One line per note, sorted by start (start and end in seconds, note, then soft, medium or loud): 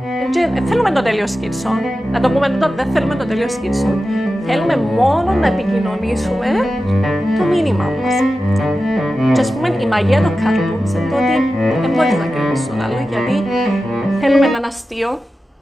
0.04 0.24 B3 soft
0.24 0.44 C4 soft
0.45 0.64 C2 medium
0.66 0.85 E3 soft
0.85 1.04 G3 soft
1.05 1.24 E3 soft
1.25 1.43 C2 soft
1.43 1.63 E3 soft
1.64 1.83 A3 medium
1.83 2.03 B3 soft
2.03 2.23 C2 medium
2.23 2.43 E3 medium
2.43 2.63 G3 medium
2.62 2.82 E3 medium
2.82 3.02 C2 medium
3.01 3.22 E3 soft
3.22 3.43 A3 soft
3.43 3.64 B3 medium
3.63 3.84 C#2 medium
3.85 4.05 G3 medium
4.06 4.25 A3 medium
4.26 4.46 G3 medium
4.44 4.64 E3 medium
4.64 4.84 C#3 medium
4.83 5.03 A2 medium
5.03 5.23 F#2 medium
5.23 5.43 D2 medium
5.43 5.63 F#3 medium
5.63 5.83 G3 medium
5.84 6.04 F#3 medium
6.03 6.23 D2 medium
6.23 6.43 F#3 medium
6.43 6.63 A3 medium
6.63 6.83 B3 medium
6.83 7.02 G2 medium
7.03 7.22 D3 medium
7.23 7.42 A3 medium
7.42 7.61 D3 medium
7.60 7.80 G2 medium
7.79 8.00 D3 medium
8.00 8.19 B3 medium
8.19 8.39 C4 medium
8.40 8.59 G2 medium
8.59 8.78 D3 medium
8.78 8.97 A3 medium
8.98 9.17 D3 medium
9.16 9.36 C3 medium
9.37 9.57 A2 medium
9.58 9.77 B2 medium
9.77 9.98 A2 medium
9.97 10.17 G2 medium
10.19 10.38 E3 medium
10.39 10.58 A3 medium
10.58 10.77 E3 medium
10.76 10.96 G2 medium
10.95 11.15 E3 medium
11.15 11.34 B3 medium
11.35 11.54 C4 medium
11.55 11.74 A2 medium
11.74 11.93 E3 medium
11.95 12.13 B3 medium
12.14 12.32 E3 medium
12.33 12.51 D3 medium
12.51 12.70 C3 medium
12.71 12.89 A2 medium
12.90 13.09 B2 medium
13.09 13.28 A#2 medium
13.29 13.48 G3 medium
13.48 13.67 B3 medium
13.67 13.86 G3 medium
13.85 14.05 A#2 medium
14.05 14.24 G3 medium
14.24 14.43 C#4 medium
14.44 14.55 D#4 medium